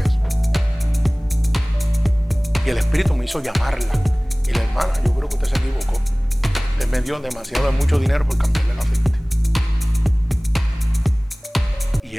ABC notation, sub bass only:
X:1
M:4/4
L:1/8
Q:"Swing 16ths" 1/4=120
K:Clyd
V:1 name="Sub bass" clef=bass
A,,,4- A,,, A,,,3- | A,,,4 z2 E,,,2 | E,,,4- E,,, E,,,3- | E,,,4 z2 G,,, E,, |
A,,,4- A,,, A,,,3- | A,,,4 z2 E,,,2 |]